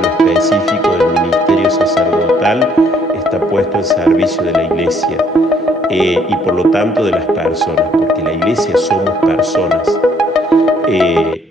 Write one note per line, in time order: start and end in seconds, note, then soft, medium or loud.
0.04 0.18 D#5 loud
0.20 0.34 E4 medium
0.36 0.51 D#5 medium
0.52 0.67 D#5 medium
0.68 0.78 E5 loud
0.84 0.94 G#4 medium
1.00 1.15 B4 medium
1.16 1.22 G#5 medium
1.33 1.47 D#5 loud
1.49 1.63 E4 medium
1.65 1.79 D#5 medium
1.81 1.96 D#5 medium
1.97 2.07 E5 loud
2.13 2.23 G#4 medium
2.29 2.44 B4 medium
2.45 2.51 G#5 medium
2.62 2.76 D#5 loud
2.78 2.92 E4 medium
2.94 3.08 D#5 medium
3.10 3.25 D#5 medium
3.26 3.36 E5 loud
3.42 3.52 G#4 medium
3.58 3.73 B4 medium
3.74 3.80 G#5 medium
3.90 4.05 D#5 loud
4.06 4.21 E4 medium
4.23 4.37 D#5 medium
4.39 4.54 D#5 medium
4.55 4.65 E5 loud
4.71 4.81 G#4 medium
4.87 5.02 B4 medium
5.03 5.09 G#5 medium
5.19 5.34 D#5 loud
5.35 5.50 E4 medium
5.52 5.66 D#5 medium
5.68 5.83 D#5 medium
5.84 5.94 E5 loud
6.00 6.10 G#4 medium
6.16 6.31 B4 medium
6.32 6.38 G#5 medium
6.49 6.63 D#5 loud
6.65 6.79 E4 medium
6.81 6.96 D#5 medium
6.97 7.12 D#5 medium
7.13 7.23 E5 loud
7.29 7.39 G#4 medium
7.45 7.60 B4 medium
7.61 7.67 G#5 medium
7.78 7.92 D#5 loud
7.94 8.08 E4 medium
8.10 8.25 D#5 medium
8.26 8.41 D#5 medium
8.42 8.52 E5 loud
8.58 8.68 G#4 medium
8.74 8.89 B4 medium
8.91 8.96 G#5 medium
9.07 9.21 D#5 loud
9.23 9.38 E4 medium
9.39 9.54 D#5 medium
9.55 9.70 D#5 medium
9.71 9.81 E5 loud
9.87 9.97 G#4 medium
10.04 10.18 B4 medium
10.20 10.26 G#5 medium
10.36 10.50 D#5 loud
10.52 10.67 E4 medium
10.68 10.83 D#5 medium
10.84 10.99 D#5 medium
11.00 11.10 E5 loud
11.16 11.26 G#4 medium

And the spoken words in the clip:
lo específico del ministerio sacerdotal está puesto al servicio de la iglesia eh, y por lo tanto de las personas, porque la iglesia somos personas. Eh,